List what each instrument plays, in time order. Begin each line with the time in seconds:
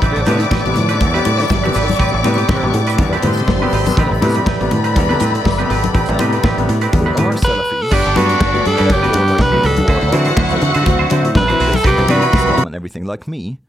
Already playing: accordion B2 C3 G3 A3
0.01 fingered electric bass A1, grand piano A2, clean electric guitar C4 G4 B4, accordion D4, string section D5 D6, kick, closed hi-hat
0.15 fingered electric bass A1, muted clean electric guitar stroke, closed hi-hat
0.26 fingered electric bass A2, grand piano C3 G3 B3, clean electric guitar C4 G4 B4, closed hi-hat, muted conga
0.40 grand piano G3 B3, clean electric guitar C4 G4 B4, closed hi-hat
0.51 fingered electric bass A1, grand piano A2, clean electric guitar C4 G4 B4, kick, snare, high conga
0.64 fingered electric bass A1, grand piano C3 G3 B3, muted clean electric guitar stroke, closed hi-hat
0.75 fingered electric bass A2, grand piano G3 B3, muted clean electric guitar stroke, closed hi-hat, muted conga, low conga
0.89 clean electric guitar C4 G4 B4, closed hi-hat
1.00 fingered electric bass E2, muted clean electric guitar stroke, kick, closed hi-hat, muted conga
1.14 grand piano C3 G3 B3, clean electric guitar C4 G4 B4, closed hi-hat
1.25 fingered electric bass A2, clean electric guitar C4 G4 B4, closed hi-hat, muted conga
1.39 grand piano A2, muted clean electric guitar stroke, snare, closed hi-hat
1.50 fingered electric bass G1, grand piano A2, muted clean electric guitar stroke, kick, snare, high conga
1.63 grand piano C3 G3 B3, clean electric guitar C4 G4 B4
1.74 fingered electric bass G#1, grand piano G3 B3, clean electric guitar C4 G4 B4, open hi-hat
1.88 muted clean electric guitar stroke, closed hi-hat, high conga
1.99 fingered electric bass A1, grand piano A2, clean electric guitar C4 G4 B4, kick, closed hi-hat
2.13 fingered electric bass A1, muted clean electric guitar stroke
2.23 fingered electric bass A2, grand piano C3 G3 B3, clean electric guitar C4 G4 B4, closed hi-hat, muted conga
2.37 grand piano G3 B3, clean electric guitar C4 G4 B4, closed hi-hat
2.48 fingered electric bass A1, grand piano A2, clean electric guitar C4 G4 B4, kick, snare, high conga
2.63 fingered electric bass A1, grand piano C3 G3 B3, muted clean electric guitar stroke
2.74 fingered electric bass A2, grand piano G3 B3, muted clean electric guitar stroke, closed hi-hat, muted conga
2.87 clean electric guitar C4 G4 B4, closed hi-hat
2.98 fingered electric bass E2, grand piano G3 B3, kick, closed hi-hat, muted conga, low conga
3.13 grand piano A2, clean electric guitar C4 G4 B4, closed hi-hat
3.22 fingered electric bass A2, grand piano G3 B3, clean electric guitar C4 G4 B4, string section C5 C6, closed hi-hat, muted conga, low conga
3.37 muted clean electric guitar stroke, closed hi-hat
3.48 fingered electric bass G1, muted clean electric guitar stroke, kick, snare, high conga
3.61 grand piano C3 G3 B3, clean electric guitar C4 G4 B4
3.72 fingered electric bass G#1, grand piano A2, clean electric guitar C4 G4 B4, open hi-hat
3.86 grand piano C3 G3 B3, muted clean electric guitar stroke, closed hi-hat, high conga
3.97 fingered electric bass A1, grand piano A2, clean electric guitar C4 G4 B4, string section B4 B5, kick, closed hi-hat
4.11 fingered electric bass A1, muted clean electric guitar stroke
4.21 fingered electric bass A2, grand piano C3 G3 B3, clean electric guitar C4 G4 B4, closed hi-hat, muted conga
4.35 grand piano G3 B3, clean electric guitar C4 G4 B4, closed hi-hat
4.46 fingered electric bass A1, grand piano A2, clean electric guitar C4 G4 B4, kick, snare, high conga
4.60 fingered electric bass A1, grand piano C3 G3 B3, muted clean electric guitar stroke, closed hi-hat
4.71 fingered electric bass A2, grand piano G3 B3, muted clean electric guitar stroke, closed hi-hat, muted conga, low conga
4.84 clean electric guitar C4 G4 B4, closed hi-hat
4.95 fingered electric bass E2, muted clean electric guitar stroke, kick, closed hi-hat, muted conga
5.09 grand piano C3 G3 B3, clean electric guitar C4 G4 B4, closed hi-hat
5.20 fingered electric bass A2, clean electric guitar C4 G4 B4, closed hi-hat, muted conga
5.34 grand piano A2, muted clean electric guitar stroke, closed hi-hat
5.45 fingered electric bass G1, grand piano A2, muted clean electric guitar stroke, kick, snare, high conga
5.58 grand piano C3 G3 B3, clean electric guitar C4 G4 B4, closed hi-hat
5.70 fingered electric bass G#1, grand piano G3 B3, clean electric guitar C4 G4 B4, open hi-hat
5.84 muted clean electric guitar stroke, closed hi-hat, high conga
5.94 fingered electric bass A1, grand piano A2, clean electric guitar C4 G4 B4, kick, closed hi-hat
6.08 fingered electric bass A1, muted clean electric guitar stroke, closed hi-hat
6.19 fingered electric bass A2, grand piano C3 G3 B3, clean electric guitar C4 G4 B4, closed hi-hat, muted conga
6.33 grand piano G3 B3, clean electric guitar C4 G4 B4, closed hi-hat
6.43 fingered electric bass A1, grand piano A2, clean electric guitar C4 G4 B4, kick, snare, high conga
6.57 fingered electric bass A1, grand piano C3 G3 B3, muted clean electric guitar stroke, closed hi-hat
6.68 fingered electric bass A2, grand piano G3 B3, muted clean electric guitar stroke, closed hi-hat
6.81 clean electric guitar C4 G4 B4, closed hi-hat
6.93 fingered electric bass E2, grand piano G3 B3, muted clean electric guitar stroke, kick, closed hi-hat, muted conga, low conga
7.06 grand piano A2, clean electric guitar C4 G4 B4
7.17 fingered electric bass A2, grand piano G3 B3, clean electric guitar C4 G4 B4, closed hi-hat, muted conga, low conga
7.31 muted clean electric guitar stroke, closed hi-hat
7.42 alto saxophone B4, kick, crash
7.82 alto saxophone A4
7.91 fingered electric bass G1, grand piano G2 D3, accordion D3 G3 B3 F#5, string section D4 D5, clean electric guitar D4 F#4 B4, alto saxophone G4, kick, crash
8.05 fingered electric bass G1, muted clean electric guitar stroke, closed hi-hat
8.16 fingered electric bass G2, grand piano F#3 A3 B3, clean electric guitar D4 F#4 B4, alto saxophone F#4, closed hi-hat, muted conga
8.29 grand piano A3 B3, clean electric guitar D4 F#4 B4, closed hi-hat
8.40 fingered electric bass G1, grand piano G2 D3, clean electric guitar D4 F#4 B4, kick, snare, high conga
8.54 grand piano F#3 A3 B3, muted clean electric guitar stroke, closed hi-hat
8.65 fingered electric bass G2, grand piano A3 B3, alto saxophone A4, muted clean electric guitar stroke, closed hi-hat
8.78 fingered electric bass G2, clean electric guitar D4 F#4 B4, closed hi-hat
8.89 fingered electric bass G1, alto saxophone G4, muted clean electric guitar stroke, kick, closed hi-hat, muted conga
9.03 grand piano F#3 A3 B3, clean electric guitar D4 F#4 B4, closed hi-hat
9.13 fingered electric bass G2, clean electric guitar D4 F#4 B4, closed hi-hat, muted conga
9.27 grand piano G2 D3, muted clean electric guitar stroke, closed hi-hat
9.38 fingered electric bass C2, grand piano G2 D3, alto saxophone B4, muted clean electric guitar stroke, kick, snare, high conga
9.52 grand piano F#3 A3 B3, clean electric guitar D4 F#4 B4
9.63 fingered electric bass C#2, grand piano A3 B3, clean electric guitar D4 F#4 B4, alto saxophone A4, open hi-hat
9.77 closed hi-hat, high conga
9.88 fingered electric bass D2, grand piano D3, accordion A3 C4 E4, clean electric guitar E4 F#4 C5, string section F#4 F#5, kick, closed hi-hat
10.01 fingered electric bass D2, muted clean electric guitar stroke, closed hi-hat
10.12 fingered electric bass D3, grand piano E3 F#3 C4, clean electric guitar E4 F#4 C5, closed hi-hat, muted conga
10.25 grand piano F#3 C4, clean electric guitar E4 F#4 C5, closed hi-hat
10.36 fingered electric bass D2, grand piano D3, clean electric guitar E4 F#4 C5, kick, snare, high conga
10.50 grand piano E3 F#3 C4, muted clean electric guitar stroke, closed hi-hat
10.61 fingered electric bass D3, grand piano F#3 C4, muted clean electric guitar stroke, closed hi-hat, muted conga
10.74 fingered electric bass D3, clean electric guitar E4 F#4 C5, closed hi-hat
10.86 fingered electric bass D2, grand piano F#3 C4, muted clean electric guitar stroke, kick, closed hi-hat, muted conga, low conga
10.99 grand piano D3, clean electric guitar E4 F#4 C5
11.10 fingered electric bass D3, grand piano F#3 C4, clean electric guitar E4 F#4 C5, closed hi-hat, muted conga
11.25 muted clean electric guitar stroke, closed hi-hat
11.35 fingered electric bass A#1, grand piano D3, string section C4 C5, alto saxophone B4, muted clean electric guitar stroke, kick, snare, high conga
11.43 string section D4 D5
11.48 grand piano E3 F#3 C4, clean electric guitar E4 F#4 C5, string section E4 E5, closed hi-hat
11.59 fingered electric bass B1, grand piano F#3 C4, clean electric guitar E4 F#4 C5, string section F#4 F#5, open hi-hat
11.67 string section G4 G5
11.73 alto saxophone A4, string section A4 A5, muted clean electric guitar stroke, closed hi-hat, high conga
11.84 fingered electric bass C2, accordion C3 E3 G3 B3, grand piano C3, clean electric guitar C4 E4 B4, alto saxophone G4, string section B4 B5, kick, closed hi-hat
11.98 fingered electric bass C2, muted clean electric guitar stroke, closed hi-hat
12.08 fingered electric bass C3, grand piano E3 B3 D4, clean electric guitar C4 E4 B4, alto saxophone F#4, closed hi-hat, muted conga
12.22 grand piano B3 D4, clean electric guitar C4 E4 B4, closed hi-hat
12.33 fingered electric bass C2, grand piano C3, clean electric guitar C4 E4 B4, kick, snare, high conga
12.47 grand piano E3 B3 D4, muted clean electric guitar stroke
12.57 fingered electric bass C3, grand piano B3 D4, muted clean electric guitar stroke, closed hi-hat, muted conga